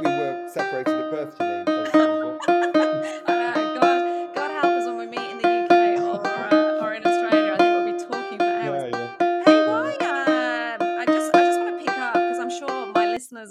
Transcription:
\new Staff \with { instrumentName = "Five-string banjo" } { \time 7/8 \key ees \major \tempo 4 = 112 f'4 g'8 ees'4 f'8 ees'8 | ees'4 f'8 ees'4 f'8 ees'8 | f'4 g'8 f'4 g'8 f'8 | f'4 g'8 ees'4 f'8 ees'8 |
f'4 g'8 f'4 g'8 f'8 | ees'4 f'8 ees'4 f'8 ees'8 | f'4 g'8 f'4 g'8 f'8 | }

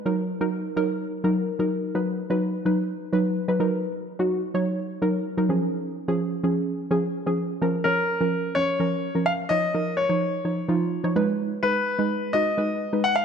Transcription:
<<
  \new Staff \with { instrumentName = "Grand piano" } { \time 4/4 \key ees \minor \tempo 4 = 127 r1 | r1 | r1 | r1 |
r8 bes'4. des''4. f''8 | ees''4 des''2~ des''8 r8 | r8 ces''4. ees''4. ges''16 f''16 | }
  \new Staff \with { instrumentName = "Synth pluck" } { \time 4/4 \key ees \minor <ges ees' bes'>8 r16 <ges ees' bes'>8 r16 <ges ees' bes'>8. r16 <ges ees' bes'>8 r16 <ges ees' bes'>8 r16 | <fis dis' b'>8 r16 <fis dis' b'>8 r16 <fis dis' b'>8. r16 <fis dis' b'>8 r16 <fis dis' b'>16 <ges ees' bes'>8~ | <ges ees' bes'>8 r16 <ges ees' ges'>8 r16 <ges ees' des''>8. r16 <ges ees' bes'>8 r16 <ges ees' bes'>16 <f des' aes'>8~ | <f des' aes'>8 r16 <f des' aes'>8 r16 <f des' aes'>8. r16 <f des' aes'>8 r16 <f des' aes'>8 r16 |
<f des' bes'>16 r16 <f des' des''>8 r16 <f des' bes'>8 r16 <f des' des''>16 r16 <f des' bes'>8 r16 <f des' bes'>8 r16 | <f ees' des''>16 r16 <f ees' bes'>8 r16 <f ees' des''>8 r16 <f ees' des''>16 r16 <f ees' f'>8 r16 <f ees' des''>16 <aes ees' ces''>8~ | <aes ees' ces''>16 r16 <aes ees' ces''>8 r16 <aes ees' ces''>8 r16 <aes ees' ges'>16 r16 <aes ees' ces''>8 r16 <aes ees' ces''>8 r16 | }
>>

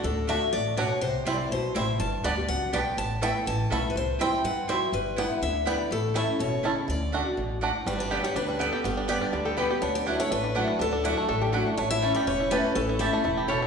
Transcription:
<<
  \new Staff \with { instrumentName = "Steel-string acoustic guitar" } { \time 4/4 \key d \major \tempo 4 = 245 a'4 e''4 d''4 cis''4 | c''4 d''4 c''4 e''4 | a''4 d''4 fis''4 g''4 | a''4 g''4 a''4 e''8. b'16 |
c''4 g''4 fis''4 e''4 | b'4 fis''4 e''4 d''4 | a'4 e''4 cis''4. r8 | d''2. r4 |
b'8 d''4 cis''8 b'4 a'4 | g'4 d''2~ d''8 r8 | cis''8 d''4 cis''8 b'2 | a'4 e''2 r4 |
cis''8 e''4 d''8 cis''4 b'4 | a'4 e''2~ e''8 r8 | }
  \new Staff \with { instrumentName = "Mandolin" } { \time 4/4 \key d \major r4 <a fis' d'' fis''>8 r4. <a fis' d'' fis''>8 r8 | r4 <c' e' c'' g''>8 r4. <c' e' c'' g''>8 r8 | r4 <b g' d'' a''>8 r4. <b g' d'' a''>8 r8 | r4 <cis' a' e'' b''>8 r4. <cis' a' e'' b''>8 r8 |
r4 <c' e' c'' g''>8 r4. <c' e' c'' g''>8 r8 | r4 <b e' b' g''>8 r4. <b e' b' g''>8 r8 | r4 <a e' cis'' a''>8 r4. <a e' cis'' a''>8 r8 | r4 <a fis' d'' fis''>8 r4. <a fis' d'' fis''>8 r8 |
r4 <b g' d'' g''>8 r4. <b g' d'' g''>8 r8 | r4 <b g' d'' g''>8 r4. <b g' d'' g''>8 r8 | r4 <a e' d'' fis''>8 r4. <a e' d'' fis''>8 r8 | r4 <a e' d'' fis''>8 r4. <a e' d'' fis''>8 r8 |
r4 <a e' cis'' a''>8 r4. <a e' cis'' a''>8 r8 | r4 <a e' cis'' a''>8 r4. <a e' cis'' a''>8 r8 | }
  \new Staff \with { instrumentName = "Resonator guitar played with a steel bar" } { \time 4/4 \key d \major r1 | r1 | r1 | r1 |
r1 | r1 | r1 | r1 |
r1 | r2 g'8 a'8 b'8. r16 | r1 | r2 a'8 g'8 fis'8. r16 |
r1 | r2 a'4 cis''8. r16 | }
  \new Staff \with { instrumentName = "Five-string banjo" } { \time 4/4 \key d \major r4 <a d'>8 r4. <a d'>8 r8 | r4 <g c' e'>8 r4. <g c' e'>8 r8 | r4 <g b d'>8 r4. <g b d'>8 r8 | r4 <a b e'>8 r4. <a b e'>8 r8 |
r4 <g c' e'>8 r4. <g c' e'>8 r8 | r4 <g b d'>8 r4. <g b d'>8 r8 | r4 <a cis' e'>8 r4. <a cis' e'>8 r8 | r4 <a d'>8 r4. <a d'>8 r8 |
g8 d'8 g'8 g8 d'8 g8 b8 g'8 | b8 d'8 g'8 d'8 g8 g'8 b8 g'8 | d'4 d'8 a8 d'8 d'8 d'8 d'8 | d'8 d'8 d'8 a8 d'8 d'8 d'8 d'8 |
a8 e'8 a8 g'8 cis'8 e'8 g'8 cis'8 | cis'8 e'8 g'8 a8 e'8 g'8 cis'8 e'8 | }
  \new Staff \with { instrumentName = "Steel-string acoustic guitar" } { \time 4/4 \key d \major << { r4 <d a d' fis'>4 r2 | r4 <e g c' e'>8 <c' e'>8 r2 | r4 <d g b g'>8 <b g'>8 r2 | r4 <e a b e'>4 r4 <e a b e'>8 <b e'>8 |
r4 <e g c' e'>8 <c' e'>8 r2 | r4 <g b e'>8 <b e'>8 r4 <g b e'>8 <b e'>8 | r4 <e a cis' e'>8 <cis' e'>8 r2 | r4 <d a d' fis'>8 <d' fis'>8 r2 |
r4 <d g b g'>8 <b g'>8 r4 <d g b g'>8 <b g'>8 | r4 <d g b g'>4 r4 <d g b g'>8 <b g'>8 | r4 <fis a d' e'>8 <d' e'>8 r4 <fis a d' e'>4 | r4 <fis a d' e'>4 r4 <fis a d' e'>8 <d' e'>8 |
r4 <e a cis' e'>4 r4 <e a cis' e'>8 <cis' e'>8 | r4 <e a cis' e'>8 <cis' e'>8 r2 | } \\ { d2 a,4 b,4 | c2 b,4 a,4 | g,2 fis,4 g,4 | a,2 e2 |
c2 e4 fis4 | g2 d2 | a,2 b,4 cis4 | d2 b,4 a,4 |
g,2 d2 | g,2 d2 | d2 a,2 | d2 a,2 |
a,2 e,2 | a,2 a,4 b,4 | } >> }
  \new Staff \with { instrumentName = "Upright bass" } { \clef bass \time 4/4 \key d \major d,2 a,,2 | c,4 c,4 b,,4 a,,4 | g,,4 d,4 cis,4 b,,4 | a,,2 a,,4 b,,4 |
c,2 g,2 | g,,2 d,2 | a,,2 e,,2 | d,2 a,,2 |
g,,2 d,2 | g,,2 d,2 | d,2 a,,2 | d,2 a,,2 |
a,,2 e,,2 | a,,2 e,,2 | }
>>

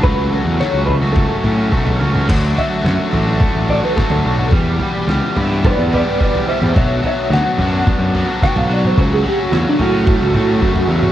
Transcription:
<<
  \new Staff \with { instrumentName = "Clean electric guitar" } { \time 4/4 \key d \major \tempo 4 = 108 b'8 a'8 cis''8 b'8 a'4. r8 | r8 e''2 d''16 b'16 a'4 | r2 <b' d''>8 <b' d''>8 <b' d''>8 <c'' e''>8 | <cis'' e''>8 <cis'' e''>8 fis''4 r4 g''16 f''16 d''16 c''16 |
a'16 gis'16 g'16 fis'16 f'16 d'16 fis'2~ fis'8 | }
  \new Staff \with { instrumentName = "Overdriven electric guitar" } { \time 4/4 \key d \major <cis fis a cis' fis'>8 <fis a cis' fis'>8 <cis fis a cis' fis'>16 <a cis' fis'>8 <a cis' fis'>8. <fis a cis' fis'>16 <a cis' fis'>16 <cis fis a cis' fis'>16 <a cis' fis'>16 <fis a cis' fis'>16 <a cis' fis'>16 | <d a d' fis'>8 <d a d' fis'>16 <a d' fis'>16 <d a d' fis'>8 <d a d' fis'>16 <a d' fis'>8. <d a d' fis'>16 <a d' fis'>16 <d a d' fis'>8 <d a d' fis'>16 <a d' fis'>16 | <e, b, e g b g'>8 <e g b g'>16 <e g b g'>16 <e, b, e g b g'>8 <e g b g'>16 <e g b g'>8. <e g b g'>16 <e g b g'>16 <e, b, e g b g'>8 <e g b g'>16 <e g b g'>16 | <b, fis b d' fis'>8 <fis b d' fis'>16 <b d' fis'>16 <b, fis b d' fis'>8 <fis b d' fis'>16 <b d' fis'>8. <fis b d' fis'>16 <b d' fis'>16 <b, fis b d' fis'>8 <fis b d' fis'>16 <b d' fis'>16 |
<cis fis a cis' fis'>8 <fis a cis' fis'>16 <a cis' fis'>16 <cis fis a cis' fis'>8 <fis a cis' fis'>16 <a cis' fis'>8. <fis a cis' fis'>16 <a cis' fis'>16 <cis fis a cis' fis'>8 <fis a cis' fis'>16 <a cis' fis'>16 | }
  \new Staff \with { instrumentName = "Overdriven electric guitar" } { \clef bass \time 4/4 \key d \major fis4 fis8 a8 fis8 cis'8 a8 cis'8 | fis8 fis8 fis8 d'8 a8 fis8 fis8 fis8 | g8 g8 g8 e'8 b8 g8 g8 g8 | fis8 fis8 fis8 d'4 fis8 fis8 fis8 |
fis8 fis8 fis8 cis'8 a8 fis8 fis8 fis8 | }
  \new Staff \with { instrumentName = "Picked electric bass" } { \clef bass \time 4/4 \key d \major cis,8. e,16 r16 cis,8 cis,8 r16 a,8 b,,8 cis,8 | d,8 r8 fis,16 r16 a,,8 r16 a,,8 r8 d,16 b,,8 | e,8 r8 cis,16 r16 g,8. e,8 r4 e,16 | b,,8 r8 d,16 r16 fis,8 r16 fis,8 r8 b,,16 b,,8 |
cis,8 r8 e,16 r16 a,8. cis,16 a,8 fis,8 e,8 | }
  \new DrumStaff \with { instrumentName = "Drums" } \drummode { \time 4/4 <bd tomfh>8 tomfh8 sn8 tomfh8 <bd tomfh toml>8 <tomfh toml>8 bd16 tomfh8 toml16 | <cymc bd tomfh>8 tomfh8 sn8 tomfh8 <bd tomfh toml>8 tomfh8 <bd sn toml>16 tomfh8 toml16 | <bd tomfh>8 tomfh8 sn8 tomfh8 <bd tomfh toml>8 <tomfh toml>8 bd16 tomfh8 toml16 | <bd tomfh>8 tomfh8 sn8 tomfh8 <bd tomfh toml>8 tomfh8 <bd sn toml>16 tomfh8 toml16 |
<bd tomfh>8 tomfh8 sn8 tomfh8 <bd tomfh toml>8 <tomfh toml>8 bd16 tomfh8 toml16 | }
>>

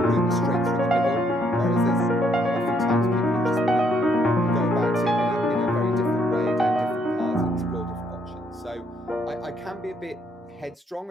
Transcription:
\new Staff \with { instrumentName = "Grand piano" } { \time 6/8 \key ees \dorian \tempo 4. = 81 << { r4. r16 f''8 r8. | r4. r16 f''8 r8. | r4. r16 ges''8 r8. | r4. r16 aes''8 r8. |
r4. r16 ges''8 r8. | r2. | <f' bes' d''>2. | } \\ { bes,16 f16 bes16 des'16 f'16 bes'16 des''8 des''16 f'16 des'16 bes16 | bes,16 f16 bes16 des'16 f'16 bes'16 des''8 des''16 f'16 des'16 bes16 | bes,16 ges16 bes16 ees'16 ges'16 bes'16 ees''8 ees''16 ges'16 ees'16 bes16 | bes,16 f16 bes16 d'16 aes'16 bes'16 d''8 d''16 aes'16 d'16 bes16 |
bes,16 ges16 bes16 ees'16 ges'16 bes'16 ees''8 ees''16 ges'16 ees'16 bes16 | <bes,, f,>2.~ | <bes,, f,>2. | } >> }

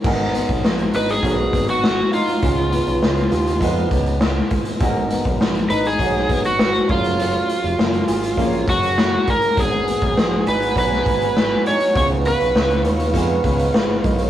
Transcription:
<<
  \new Staff \with { instrumentName = "Analog synth pad" } { \time 4/4 \key gis \dorian \tempo 4 = 101 r1 | r1 | r1 | r1 |
<gis' fis'' gis''>1 | <b' eis'' cis'''>1 | }
  \new Staff \with { instrumentName = "Electric slide guitar" } { \time 4/4 \key gis \dorian r4. b'16 gis'4 fis'8. eis'8~ | eis'2~ eis'8 r4. | r4. b'16 gis'4 fis'8. eis'8~ | eis'2~ eis'8 fis'4 ais'8 |
gis'4. b'8 b'4. cis''8 | cis''8 b'4 r2 r8 | }
  \new Staff \with { instrumentName = "Upright piano" } { \time 4/4 \key gis \dorian << { r1 | r1 | r1 | r1 |
r1 | r2. <dis' gis'>16 <eis' b'>16 <ais' dis''>16 <gis' cis''>16 | } \\ { <b dis' fis' ais'>4. r8 <b dis' fis' ais' b'>4. r8 | <b dis' eis' gis'>4. r8 <b dis' eis' b'>4. r8 | <b dis' fis' gis' ais'>4. r8 <b dis' fis' cis''>4. <cis' eis' gis' ais'>8~ | <cis' eis' gis' ais'>4 r4 <cis' gis' cis'' eis''>4. r8 |
<b dis' fis' gis' ais'>4. r8 <b dis' fis' b'>4. r8 | <b dis' eis' gis'>4. r8 <b dis' eis' gis'>4. r8 | } >> }
  \new Staff \with { instrumentName = "Nylon-string guitar" } { \time 4/4 \key gis \dorian gis,8 b8 fis8 dis'8 fis8 b8 fis8 dis'8 | cis8 b8 gis8 eis'8 gis8 b8 gis8 eis'8 | gis,8 b8 fis8 dis'8 fis8 b8 fis8 fis8 | fis8 eis'8 ais8 gis'8 ais4 ais8 gis'8 |
gis,8 b8 fis8 dis'8 fis8 b8 fis8 dis'8 | cis8 b8 gis8 eis'8 gis8 b8 gis8 eis'8 | }
  \new Staff \with { instrumentName = "Picked electric bass" } { \clef bass \time 4/4 \key gis \dorian gis,,8. b,,16 ais,,8 gis,,8 b,,8 gis,,4 r8 | cis,8. b,,16 cis,8 dis,8 eis,8 cis,4 r8 | gis,,8. b,,16 ais,,8 gis,,8 b,,8 gis,,4 fis,,8~ | fis,,8 r16 eis,,16 fis,,8 gis,,8 ais,,8 fis,,4 r8 |
gis,,8. b,,16 ais,,8 gis,,8 b,,8 gis,,4 r8 | cis,8. b,,16 cis,8 dis,8 eis,8 cis,8 gis,,8 b,,8 | }
  \new DrumStaff \with { instrumentName = "Drums" } \drummode { \time 4/4 <cymc bd>8 hh16 <hh bd>16 sn16 hh16 hh16 hh16 <hh bd>8 <hh bd>16 hh16 sn8 hh16 hh16 | <hh bd>8 hh16 hh16 sn16 hh16 hh16 hh16 <hh bd>8 <hh bd>16 hh16 sn8 <hh bd>16 hh16 | <hh bd>8 hh16 <hh bd>16 sn16 hh16 hh16 hh16 <hh bd>16 sn16 <hh bd>16 hh16 sn16 hh16 <hho bd>16 hh16 | hh16 hh16 hh16 hh16 sn16 hh16 hh16 hh16 <hh bd>16 hh16 <hh bd>16 hh16 sn8 <hh bd>16 hh16 |
<hh bd>8 hh16 <hh bd>16 sn8 hh16 hh16 <hh bd>16 sn16 <hh bd>16 hh16 sn8 hh16 hh16 | <hh bd>8 hh16 hh16 sn16 hh16 hh16 hh16 <hh bd>8 <hh bd>16 hh16 sn8 <hh bd>16 hh16 | }
>>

